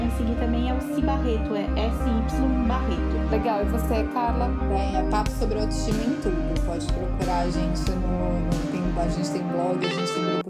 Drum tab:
HH |--------|--------|x-x-x-x-|x-x-----|
SD |--------|--------|--o---o-|--o-----|
BD |--------|--------|o---oo--|o-------|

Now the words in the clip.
me seguir também é o Si Barreto, é SY Barreto. Legal, e você, Carla? Bem, é papo sobre autoestima em tudo. Pode procurar a gente no, no tem, a gente tem blog, a gente tem grupo